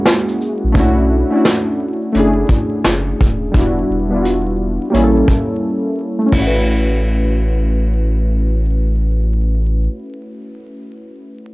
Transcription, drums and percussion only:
0.05 snare medium
0.05 closed hi-hat medium
0.05 shaker medium
0.28 shaker soft
0.42 shaker medium
0.75 kick loud
0.75 closed hi-hat medium
1.45 snare medium
1.45 closed hi-hat medium
2.15 closed hi-hat medium
2.49 kick medium
2.84 snare loud
2.84 closed hi-hat medium
3.21 kick medium
3.54 kick loud
3.54 closed hi-hat medium
4.25 closed hi-hat medium
4.94 closed hi-hat medium
5.28 kick medium
6.32 kick medium
6.32 crash medium

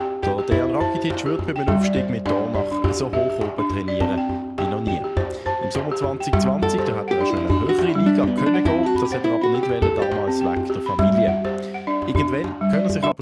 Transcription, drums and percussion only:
0.23 djembe tone medium
0.52 djembe slap medium
0.52 djembe bass medium
0.68 djembe slap soft
0.81 djembe tone medium
0.97 djembe slap soft
1.10 djembe slap medium
1.26 djembe slap soft
1.39 djembe slap soft
1.39 djembe tone medium
1.55 djembe slap soft
1.68 djembe slap medium
1.68 djembe bass medium
1.96 djembe slap soft
1.96 djembe tone medium
2.13 djembe slap soft
2.26 djembe slap medium
2.55 djembe tone medium
2.84 djembe slap medium
2.84 djembe bass medium
3.00 djembe slap soft
3.13 djembe tone medium
3.29 djembe slap soft
3.41 djembe slap medium
3.57 djembe slap soft
3.70 djembe slap soft
3.70 djembe tone medium
3.87 djembe slap soft
4.00 djembe slap medium
4.00 djembe bass medium
4.29 djembe tone medium
4.58 djembe slap medium
4.87 djembe slap soft
4.87 djembe tone medium
5.03 djembe slap soft
5.17 djembe slap medium
5.17 djembe bass medium
5.46 djembe tone medium
5.62 djembe slap soft
5.75 djembe slap medium
5.92 djembe slap soft
6.04 djembe slap soft
6.04 djembe tone medium
6.33 djembe slap medium
6.33 djembe bass medium
6.62 djembe slap soft
6.62 djembe tone medium
6.78 djembe slap medium
7.20 djembe slap soft
7.37 djembe slap medium
7.50 djembe slap soft
7.50 djembe tone medium
7.50 djembe bass medium
7.79 djembe slap medium
8.23 djembe slap medium
8.23 djembe tone soft
8.37 djembe slap soft
8.65 djembe slap medium
8.65 djembe bass medium
8.95 djembe slap soft
8.95 djembe tone medium
9.11 djembe slap soft
9.53 djembe slap soft
9.69 djembe slap medium
9.82 djembe slap soft
9.82 djembe tone medium
9.82 djembe bass medium
10.12 djembe slap medium
10.57 djembe slap soft
10.57 djembe tone medium
10.70 djembe slap soft
10.99 djembe slap medium
10.99 djembe bass medium
11.28 djembe slap soft
11.28 djembe tone medium
11.44 djembe slap medium
11.86 djembe slap soft
12.02 djembe slap medium
12.15 djembe slap soft
12.15 djembe tone medium
12.15 djembe bass medium
12.44 djembe slap medium
12.90 djembe slap medium
12.90 djembe tone medium
13.03 djembe slap soft

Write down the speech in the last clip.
Der Dejan Rakitic wird beim Aufstieg mit Dornach so hoch oben trainieren wie noch nie. Im Sommer 2020 da hat er auch schon in eine höhere Liga können gehen, das hat er aber nicht wollen, damals weg der Familie. Irgendwann können sich aber